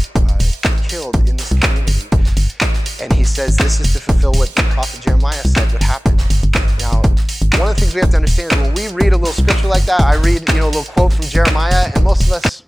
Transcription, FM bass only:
0.15 0.36 D#1 loud
0.40 0.51 D#1 loud
1.14 1.25 G#1 medium
1.51 1.61 C2 loud
1.88 1.98 G1 loud
2.12 2.33 F1 loud
2.37 2.48 G1 medium
3.11 3.21 F1 loud
3.48 3.58 G#1 loud
3.84 3.95 F1 loud
4.09 4.29 D#1 loud
4.34 4.44 D#1 loud
5.07 5.18 G#1 loud
5.45 5.54 C2 loud
5.81 5.92 G1 loud
6.06 6.26 F1 loud
6.30 6.41 G1 medium
6.43 6.89 G1 medium
6.92 7.02 G1 medium
7.04 7.15 F1 loud
7.42 7.51 G#1 loud
7.78 7.89 F1 loud
8.02 8.23 D#1 loud
8.27 8.38 D#1 loud
9.01 9.11 G#1 loud
9.38 9.48 C2 loud
9.75 9.85 G1 loud
9.99 10.20 F1 loud
10.24 10.34 G1 loud
10.97 11.08 F1 loud
11.35 11.45 G#1 loud
11.71 11.82 F1 loud
11.96 12.16 D#1 medium
12.20 12.31 D#1 loud

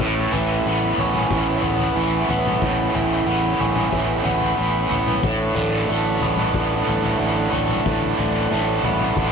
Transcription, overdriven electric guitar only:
0.00 1.67 A2 medium
0.32 1.30 E3 medium
0.67 1.63 B3 medium
1.00 2.63 C#4 medium
1.31 1.94 E3 medium
1.64 2.30 B3 medium
1.96 2.93 E3 medium
2.30 3.26 B3 medium
2.62 4.28 A2 medium
2.95 3.92 E3 medium
3.27 4.24 B3 medium
3.61 5.24 C#4 medium
3.93 4.56 E3 medium
4.25 4.90 B3 medium
4.57 5.24 E3 medium
4.90 5.26 B3 medium
5.23 7.86 A2 medium
5.55 6.52 D3 medium
5.89 6.85 A3 medium
6.22 7.89 B3 medium
6.54 7.17 D3 medium
6.85 7.51 A3 medium
7.18 8.18 D3 medium
7.51 8.51 A3 medium
7.86 9.32 A2 medium
8.19 9.16 D3 medium
8.52 9.32 A3 medium
8.85 9.32 B3 medium
9.17 9.32 D3 medium

